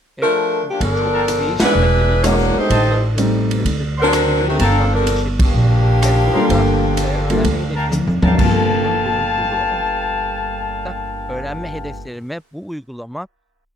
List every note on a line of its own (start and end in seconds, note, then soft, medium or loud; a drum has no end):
0.21 0.64 F3 medium
0.21 0.64 A3 medium
0.21 0.64 D4 medium
0.21 0.64 A#4 medium
0.71 0.82 F3 medium
0.71 0.83 A#3 medium
0.71 0.82 D4 medium
0.71 0.83 G4 medium
0.80 1.57 G1 medium
0.80 1.58 F3 medium
0.80 1.58 D4 medium
0.80 1.58 A4 medium
0.80 1.58 A#4 loud
0.80 kick soft
0.80 ride medium
1.13 1.23 A#4 medium
1.13 1.23 F5 medium
1.13 1.23 G5 medium
1.13 1.23 A5 medium
1.28 hi-hat pedal medium
1.28 ride medium
1.59 1.75 G#3 medium
1.59 1.75 B3 medium
1.59 1.75 D4 medium
1.59 1.75 E4 medium
1.59 1.70 B4 medium
1.59 1.70 D5 medium
1.59 1.70 E5 medium
1.59 1.70 F#5 medium
1.59 muted upright bass stroke soft
1.59 snare medium
1.59 ride medium
1.64 2.21 G#3 medium
1.64 2.21 D4 medium
1.64 2.21 E4 medium
1.64 1.76 B4 medium
1.64 2.21 B4 medium
1.75 2.51 E1 medium
2.23 2.71 G#3 medium
2.23 2.56 A#3 medium
2.23 2.71 B3 soft
2.23 2.56 D4 medium
2.23 2.71 D4 soft
2.23 2.71 E4 soft
2.23 2.57 F#4 medium
2.23 2.72 A#4 medium
2.23 2.56 C#5 loud
2.23 cross-stick medium
2.23 hi-hat pedal medium
2.23 ride medium
2.55 3.04 A3 medium
2.55 3.05 D#4 medium
2.55 3.04 G4 medium
2.55 3.04 C5 medium
2.55 muted upright bass stroke soft
2.70 3.61 A1 medium
2.70 2.92 C5 medium
2.70 2.92 D#5 medium
2.70 2.92 G5 medium
2.70 2.92 A5 medium
2.70 kick soft
2.70 ride medium
3.17 3.65 G3 medium
3.17 3.65 A3 soft
3.17 3.66 C4 medium
3.17 3.65 D#4 soft
3.17 3.66 A4 medium
3.17 hi-hat pedal soft
3.17 ride medium
3.51 ride soft
3.65 4.56 D2 medium
3.65 kick soft
3.65 ride medium
3.97 4.07 C5 medium
3.97 4.07 D5 medium
3.97 4.08 F#5 medium
3.97 4.07 C6 medium
4.02 4.44 F#3 medium
4.02 4.44 C4 loud
4.02 4.44 D4 loud
4.02 4.44 A#4 loud
4.13 cross-stick medium
4.13 hi-hat pedal medium
4.13 ride medium
4.48 4.61 D#3 medium
4.48 4.61 A3 medium
4.48 4.61 C4 medium
4.48 4.61 G4 medium
4.59 5.50 G1 medium
4.59 4.82 A#4 medium
4.59 4.82 F5 medium
4.59 4.81 G5 medium
4.59 4.82 A5 medium
4.59 kick soft
4.59 ride medium
4.63 4.94 F3 medium
4.63 4.93 A#3 loud
4.63 4.94 D4 loud
4.63 4.93 A4 loud
4.95 5.23 F3 medium
4.95 5.23 D4 medium
4.95 5.23 A4 medium
4.95 5.23 A#4 medium
5.07 hi-hat pedal medium
5.07 ride medium
5.39 kick medium
5.39 ride medium
5.44 7.89 F3 medium
5.44 7.89 A#3 medium
5.44 7.89 D4 medium
5.44 7.89 G4 loud
5.54 6.30 A#1 medium
6.02 cross-stick medium
6.02 hi-hat pedal medium
6.02 ride medium
6.33 6.93 G3 medium
6.33 6.93 A#3 soft
6.33 6.94 D4 medium
6.33 6.94 F4 medium
6.33 6.94 A4 medium
6.33 6.44 A#4 medium
6.33 6.44 F5 medium
6.33 6.44 G5 medium
6.33 6.44 C6 medium
6.33 muted upright bass stroke soft
6.49 7.39 G1 medium
6.49 kick soft
6.49 ride medium
6.97 hi-hat pedal soft
6.97 ride medium
7.30 7.42 G3 medium
7.30 7.43 A#3 soft
7.30 7.43 D4 medium
7.30 7.43 F4 medium
7.30 7.43 A4 medium
7.30 ride soft
7.44 8.03 D2 medium
7.44 kick soft
7.44 ride medium
7.75 7.86 A#4 medium
7.75 7.86 F5 medium
7.75 7.86 G5 medium
7.75 7.86 A5 medium
7.92 hi-hat pedal soft
7.92 high tom soft
8.07 8.21 F2 medium
8.07 high tom medium
8.22 8.37 D2 medium
8.22 8.34 A#4 medium
8.22 8.33 F5 medium
8.22 8.33 G5 medium
8.22 8.33 A5 medium
8.22 high tom medium
8.26 11.91 G2 medium
8.31 11.97 G3 medium
8.37 12.00 G1 medium
8.37 12.03 A#3 medium
8.37 12.03 F5 medium
8.37 12.03 G5 medium
8.37 12.03 A5 loud
8.37 kick medium
8.37 crash medium
8.44 12.09 F4 medium
8.51 12.16 A4 medium